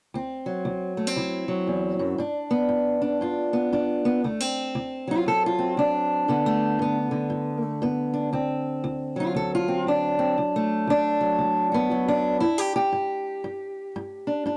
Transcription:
0.14 D2 C4
0.46 F#3
0.65 D2
0.97 A3
1.07 C4
1.16 D2 E4
1.48 F#3
1.67 E2
1.99 F#2
2.18 G2 D4
2.51 B3
2.69 G2
3.02 D4
3.21 G2 F4
3.53 B3
3.73 G2 D4
4.05 B3
4.24 D2 A3
4.40 C4
4.75 D2
5.08 F#3 F4
5.26 D2 A4
5.46 F4
5.59 C4
5.77 D2 D4
6.28 G2 D3 B3
6.46 A3
6.79 G2 B3
7.11 D3
7.30 G2
7.82 G2 B3
8.14 D4
8.33 D2 C4
8.84 D2
9.16 F#3 F4
9.35 D2 A4
9.55 F4
9.68 C4
9.87 D2 D4
10.19 C4
10.38 D2
10.56 A3
10.87 D2 D4
11.21 F#3
11.39 D2
11.72 B3 F#4
11.90 D2 F#3
12.08 D4
12.40 G2 E4
12.58 G4
12.76 G4
12.92 G2
13.44 G2
13.96 G2
14.27 D4
14.46 G2 D4

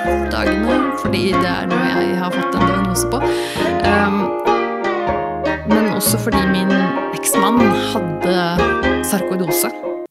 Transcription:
Already playing: G#3 F4
0.05 C#2 C#4 F4 G#4 C5
0.28 D#4
0.42 G3 C#4 F4 C5
0.46 D#4
0.67 F3 C#4 F4 G#4 C5
0.71 C#4
1.05 G#1 C#4 F4 C5
1.31 G#1 F3 C4 F4 G#4 C5
1.68 D#3 C4 F4 C5
1.93 F4 G#4 C5
2.30 F3 C#4 F4 C5
2.56 A#1 F3 D4 F4 G#4 A#4
2.61 C#4
2.72 D4
2.94 D4 F4 A#4
3.20 D4 F4 G#4 A#4
3.56 F2 G#3 D4 F4 A#4
3.82 F2 D4 F4 G#4 A#4
4.19 D4 F4 A#4
4.45 A#3 D4 F4 G4 A#4
4.80 G#3 D4 F4 A#4
5.06 D#2 D#4 G#4 A#4 C#5
5.43 G3 D#4 C#5
5.69 G#3 C#4 D#4 G#4 A#4 C#5
6.06 A#1 D#4 G#4 C#5
6.32 D#2 D#3 C4 D#4 G4 A#4
6.69 F3 C#4 D#4 G4 C#5
6.95 D#4 G4 A#4 C#5
7.32 C#4 D#4 G4 A#4 C#5
7.57 G#1 C4 D#4 F4 G#4 C5
7.95 D#4 F4 C5
8.21 D#4 F4 G#4 C5
8.28 G4
8.56 D#2 A#3 D#4 F4 G4 C5
8.82 D#2 C4 D#4 F4 G#4 C5
9.20 D#4 F4 C5
9.47 D#4 F4 G#4 C5
9.83 D#4 F4 C5

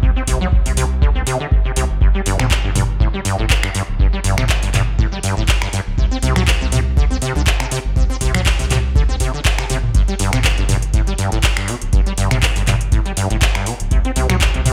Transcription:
0.03 C2 C3, kick
0.16 C4
0.27 C2 C3, kick, open hi-hat
0.41 C2 F#3
0.52 kick
0.66 C2 C3, open hi-hat
0.77 C3, open hi-hat
1.02 D3, kick
1.15 C4
1.27 C3, open hi-hat
1.40 D3
1.51 kick
1.65 C3
1.76 C2 C3, open hi-hat
1.90 G1
2.01 G1 G2, kick
2.15 G3
2.26 G1 G2, open hi-hat
2.39 G1 C3, finger snap, mid tom
2.51 kick, clap
2.64 G1 G2
2.75 G2, mid tom, open hi-hat
3.00 A2, kick
3.14 G3
3.25 G2, open hi-hat
3.39 G1 A2
3.50 kick, clap
3.63 G2, finger snap
3.75 G2, open hi-hat
3.88 D1
3.99 G1 G2, kick
4.13 G3
4.24 G1 G2, open hi-hat
4.38 G1 C3, finger snap, mid tom
4.49 kick, clap
4.63 G1 G2, open hi-hat
4.74 G2, clap, mid tom, open hi-hat
4.99 A2, kick
5.12 G3
5.23 G2, open hi-hat
5.37 G1 A2
5.48 kick, clap
5.62 G2, finger snap
5.73 G2, open hi-hat
5.87 D1
5.98 C2 C3, kick
6.11 C4
6.23 C2 C3, open hi-hat
6.36 C2 F#3, finger snap, mid tom
6.47 kick, clap
6.61 C2 C3
6.72 C3, mid tom, open hi-hat
6.97 D3, kick
7.11 C4
7.22 C3, open hi-hat
7.35 C2 D3
7.47 kick, clap
7.60 C3, finger snap
7.71 C3, open hi-hat
7.85 G1
7.96 C2 C3, kick
8.10 C4
8.21 C2 C3, kick, open hi-hat
8.35 C2 F#3, finger snap, mid tom
8.46 kick, clap
8.59 C2 C3, open hi-hat
8.71 C3, clap, mid tom, open hi-hat
8.95 D3, kick
9.09 C4
9.20 C3, kick, open hi-hat
9.34 D3
9.45 kick, clap
9.59 C3, finger snap
9.70 G1 C3, open hi-hat
9.83 mid tom
9.94 G1 G2, kick, closed hi-hat
10.08 G3, closed hi-hat
10.19 G1 G2, open hi-hat
10.33 G1 C3, finger snap, closed hi-hat, mid tom
10.44 kick, clap, closed hi-hat
10.58 G1 G2, closed hi-hat
10.69 G2, mid tom, open hi-hat
10.82 closed hi-hat
10.94 A2, kick, closed hi-hat
11.07 G3, closed hi-hat
11.18 G2, open hi-hat
11.32 G1 A2, closed hi-hat
11.43 kick, clap, closed hi-hat
11.57 G2, finger snap, closed hi-hat
11.68 B2, open hi-hat
11.82 D1, closed hi-hat
11.93 G1 G2, kick, closed hi-hat
12.06 G3, closed hi-hat
12.18 G1 G2, open hi-hat
12.31 G1 C3, finger snap, closed hi-hat, mid tom
12.42 kick, clap, closed hi-hat
12.56 G1 G2, open hi-hat
12.67 G2, clap, mid tom, open hi-hat
12.81 closed hi-hat
12.92 A2, kick, closed hi-hat
13.06 G3, closed hi-hat
13.17 G2, open hi-hat
13.30 G1 A2, closed hi-hat
13.42 kick, clap, closed hi-hat
13.55 G2, finger snap, closed hi-hat
13.66 B2, open hi-hat
13.80 D1, closed hi-hat
13.91 C2 C3, kick, closed hi-hat
14.05 C4, closed hi-hat
14.16 C2 C3, open hi-hat
14.30 C2 F#3, finger snap, closed hi-hat, mid tom
14.41 kick, clap, closed hi-hat
14.54 C2 C3, closed hi-hat
14.66 C3, mid tom, open hi-hat

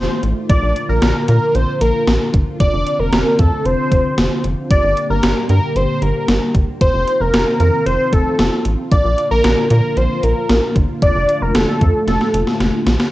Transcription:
Already playing: D#3 A3 F4 C5
0.23 A1, closed hi-hat
0.49 A#1 D3 A#3 D5, kick, closed hi-hat
0.63 A#1
0.76 closed hi-hat
0.89 A#1 A#4
1.02 A#1, snare, closed hi-hat
1.28 A#2 A#4, closed hi-hat
1.55 A#1 C5, closed hi-hat
1.81 A#1 A#4, closed hi-hat
2.07 A#1, snare, closed hi-hat
2.34 G1, kick, closed hi-hat
2.60 F1 C4 D5, kick, closed hi-hat
2.73 F1
2.87 closed hi-hat
2.99 F1 A#4
3.12 F1, snare, closed hi-hat
3.39 F2 A4, kick, closed hi-hat
3.65 F1 C5, closed hi-hat
3.92 F1, kick, closed hi-hat
4.18 F1, snare, closed hi-hat
4.44 F1, closed hi-hat
4.70 G1 A#3 G4 D5, kick, closed hi-hat
4.84 G1
4.97 closed hi-hat
5.10 G1 A#4
5.23 G1, snare, closed hi-hat
5.49 G2 A#4, closed hi-hat
5.76 G1 C5, closed hi-hat
6.02 G1 A#4, closed hi-hat
6.28 G1, snare, closed hi-hat
6.55 G1, kick, closed hi-hat
6.81 F1 D#3 C4 F4 C5, kick, closed hi-hat
6.94 F1
7.08 closed hi-hat
7.21 F1 A#4
7.34 F1, snare, closed hi-hat
7.60 F2 A#4, closed hi-hat
7.86 F1 C5, closed hi-hat
8.13 F1 A4, kick, closed hi-hat
8.39 F1, snare, closed hi-hat
8.65 A1, closed hi-hat
8.92 A#1 D3 A#3 D5, kick, closed hi-hat
9.05 A#1
9.18 closed hi-hat
9.31 A#1 A#4
9.44 A#1, snare, closed hi-hat
9.70 A#2 A#4, closed hi-hat
9.97 A#1 C5, closed hi-hat
10.23 A#1 A#4, closed hi-hat
10.50 A#1, snare, closed hi-hat
10.76 G1, kick, closed hi-hat
11.02 F1 A3 D5, kick, closed hi-hat
11.15 F1
11.29 closed hi-hat
11.42 F1 A#4
11.55 F1 A4, snare, closed hi-hat
11.81 F2, kick, closed hi-hat
12.07 F1 A4, snare, closed hi-hat
12.21 snare
12.34 F1, closed hi-hat
12.47 snare
12.60 F1, snare, closed hi-hat
12.86 A#1, snare, closed hi-hat
13.00 snare

